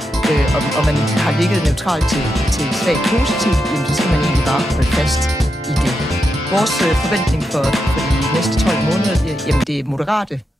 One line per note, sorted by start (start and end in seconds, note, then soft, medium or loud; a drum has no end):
0.00 3.49 C3 medium
0.00 1.63 A3 medium
0.00 3.49 E4 medium
0.00 closed hi-hat medium
0.13 0.20 A1 loud
0.13 0.69 E4 medium
0.13 0.69 A4 medium
0.13 0.69 C5 medium
0.13 tambourine medium
0.24 0.47 A2 loud
0.24 snare loud
0.24 clap loud
0.24 closed hi-hat medium
0.24 tambourine medium
0.37 0.44 A1 medium
0.37 kick loud
0.37 tambourine soft
0.48 0.56 C2 medium
0.48 0.60 D3 medium
0.48 kick loud
0.48 closed hi-hat medium
0.60 0.69 G2 medium
0.60 snare soft
0.60 tambourine medium
0.71 0.82 A2 medium
0.71 0.87 E4 medium
0.71 0.87 A4 medium
0.71 0.87 C5 loud
0.71 closed hi-hat medium
0.71 tambourine medium
0.83 1.06 A2 loud
0.83 kick medium
0.83 closed hi-hat medium
0.83 tambourine soft
0.95 1.59 A2 medium
0.95 snare soft
1.07 1.17 G2 loud
1.07 closed hi-hat medium
1.07 tambourine medium
1.17 1.64 G3 loud
1.17 1.28 E4 medium
1.17 1.28 A4 medium
1.17 1.28 C5 medium
1.17 snare loud
1.17 clap loud
1.17 closed hi-hat medium
1.17 tambourine medium
1.31 tambourine soft
1.42 closed hi-hat medium
1.54 tambourine medium
1.65 1.73 A1 loud
1.65 3.51 G3 medium
1.65 kick loud
1.65 closed hi-hat medium
1.65 tambourine medium
1.78 tambourine soft
1.88 closed hi-hat medium
2.01 2.08 A1 medium
2.01 2.10 E4 medium
2.01 2.10 A4 medium
2.01 2.10 C5 loud
2.01 kick loud
2.01 tambourine medium
2.12 2.34 A2 loud
2.12 snare loud
2.12 clap loud
2.12 closed hi-hat medium
2.12 tambourine medium
2.24 2.31 A1 medium
2.24 snare soft
2.24 tambourine soft
2.35 2.43 C2 medium
2.35 2.47 D3 medium
2.35 snare medium
2.35 closed hi-hat medium
2.48 2.56 G2 medium
2.48 kick medium
2.48 tambourine medium
2.58 2.70 A2 medium
2.58 closed hi-hat medium
2.58 tambourine medium
2.58 swell medium
2.71 2.94 A2 loud
2.71 snare soft
2.71 tambourine soft
2.82 snare soft
2.82 closed hi-hat medium
2.95 3.05 G2 loud
2.95 3.15 E4 medium
2.95 3.15 A4 medium
2.95 3.15 C5 loud
2.95 tambourine medium
3.06 3.51 G3 loud
3.06 snare loud
3.06 clap loud
3.06 closed hi-hat medium
3.06 tambourine medium
3.18 3.27 E4 loud
3.18 3.27 A4 medium
3.18 3.27 C5 loud
3.18 kick loud
3.18 tambourine soft
3.28 3.86 D4 loud
3.28 3.86 F4 medium
3.28 3.86 C5 loud
3.28 snare loud
3.28 closed hi-hat medium
3.41 3.48 A2 medium
3.41 snare soft
3.41 tambourine medium
3.52 3.61 D2 loud
3.52 7.24 D3 medium
3.52 7.24 C4 medium
3.52 7.24 F4 medium
3.52 kick loud
3.52 closed hi-hat medium
3.52 tambourine medium
3.65 snare medium
3.65 tambourine soft
3.76 closed hi-hat medium
3.88 3.96 D2 loud
3.88 4.44 D4 medium
3.88 4.44 F4 medium
3.88 4.44 C5 medium
3.88 tambourine medium
3.88 muted conga medium
3.88 high conga medium
3.99 4.22 D3 loud
3.99 snare loud
3.99 clap loud
3.99 closed hi-hat medium
3.99 tambourine medium
4.11 4.18 D2 medium
4.11 kick medium
4.11 tambourine soft
4.22 4.31 F2 medium
4.22 4.35 G3 medium
4.22 snare soft
4.22 closed hi-hat medium
4.22 muted conga medium
4.35 4.43 C3 medium
4.35 kick medium
4.35 tambourine medium
4.35 low conga loud
4.46 4.57 D3 medium
4.46 4.62 D4 medium
4.46 4.62 F4 medium
4.46 4.62 A4 loud
4.46 closed hi-hat medium
4.46 tambourine medium
4.46 high conga medium
4.46 low conga medium
4.58 4.69 D3 loud
4.58 snare medium
4.58 tambourine soft
4.70 5.34 D1 medium
4.70 closed hi-hat medium
4.70 muted conga medium
4.82 4.92 C3 loud
4.82 kick medium
4.82 tambourine medium
4.93 5.39 C4 loud
4.93 5.03 D4 medium
4.93 5.03 F4 medium
4.93 5.03 C5 medium
4.93 snare loud
4.93 clap loud
4.93 closed hi-hat medium
4.93 tambourine medium
5.06 tambourine soft
5.06 high conga medium
5.16 closed hi-hat medium
5.16 muted conga soft
5.29 tambourine medium
5.40 5.48 D2 loud
5.40 kick loud
5.40 closed hi-hat medium
5.40 tambourine medium
5.53 tambourine soft
5.64 closed hi-hat medium
5.76 5.83 D2 medium
5.76 5.85 D4 medium
5.76 5.85 F4 medium
5.76 5.84 C5 medium
5.76 kick medium
5.76 tambourine medium
5.76 muted conga medium
5.76 high conga medium
5.87 6.09 D3 loud
5.87 snare loud
5.87 clap loud
5.87 closed hi-hat loud
5.87 tambourine medium
6.00 6.06 D2 medium
6.00 snare soft
6.00 tambourine soft
6.10 6.18 F2 medium
6.10 6.22 G3 medium
6.10 closed hi-hat medium
6.10 muted conga medium
6.23 6.31 C3 medium
6.23 kick medium
6.23 tambourine medium
6.23 low conga loud
6.33 6.45 D3 medium
6.33 tambourine medium
6.33 high conga medium
6.33 low conga medium
6.46 6.57 D3 loud
6.46 tambourine soft
6.57 6.67 D4 medium
6.57 6.67 F4 medium
6.57 6.67 A4 medium
6.57 snare soft
6.57 closed hi-hat medium
6.70 6.80 C3 loud
6.70 7.26 D4 loud
6.70 7.26 F4 medium
6.70 7.26 C5 loud
6.70 tambourine medium
6.70 muted conga medium
6.80 7.26 C4 loud
6.80 snare loud
6.80 clap loud
6.80 closed hi-hat medium
6.80 tambourine medium
6.93 kick medium
6.93 tambourine soft
6.93 high conga loud
7.03 snare soft
7.03 closed hi-hat medium
7.16 closed hi-hat soft
7.16 tambourine medium
7.16 muted conga soft
7.27 7.35 A1 loud
7.27 9.64 C3 medium
7.27 9.64 A3 medium
7.27 9.13 E4 medium
7.27 kick loud
7.27 closed hi-hat medium
7.27 tambourine medium
7.40 snare soft
7.40 tambourine soft
7.51 closed hi-hat medium
7.63 7.70 A1 loud
7.63 8.19 E4 medium
7.63 8.19 A4 medium
7.63 8.19 C5 medium
7.63 tambourine medium
7.63 muted conga medium
7.63 high conga loud
7.74 7.97 A2 loud
7.74 snare loud
7.74 clap loud
7.74 closed hi-hat medium
7.74 tambourine medium
7.87 7.94 A1 medium
7.87 kick loud
7.87 tambourine soft
7.98 8.06 C2 medium
7.98 8.10 D3 medium
7.98 snare soft
7.98 closed hi-hat medium
7.98 muted conga medium
8.10 8.18 G2 medium
8.10 kick loud
8.10 tambourine medium
8.10 low conga medium
8.21 8.33 A2 medium
8.21 8.37 E4 loud
8.21 8.37 A4 medium
8.21 8.37 C5 loud
8.21 closed hi-hat medium
8.21 tambourine medium
8.21 high conga medium
8.21 low conga medium
8.34 8.44 A2 loud
8.34 snare medium
8.34 tambourine soft
8.45 9.09 A2 medium
8.45 closed hi-hat medium
8.45 muted conga medium
8.57 8.67 G2 loud
8.57 kick medium
8.57 tambourine medium
8.67 9.14 G3 loud
8.67 8.78 E4 medium
8.67 8.78 A4 medium
8.67 8.78 C5 medium
8.67 snare loud
8.67 clap loud
8.67 closed hi-hat medium
8.67 tambourine medium
8.81 tambourine soft
8.81 high conga medium
8.91 closed hi-hat medium
8.91 muted conga soft
9.04 tambourine medium
9.15 9.23 A1 loud
9.15 9.64 D4 medium
9.15 kick loud
9.15 closed hi-hat medium
9.15 tambourine medium
9.28 tambourine soft
9.38 closed hi-hat medium
9.50 9.58 A1 loud
9.50 9.60 E4 medium
9.50 9.60 A4 medium
9.50 9.60 C5 loud
9.50 kick loud
9.50 tambourine medium
9.50 muted conga medium
9.50 high conga loud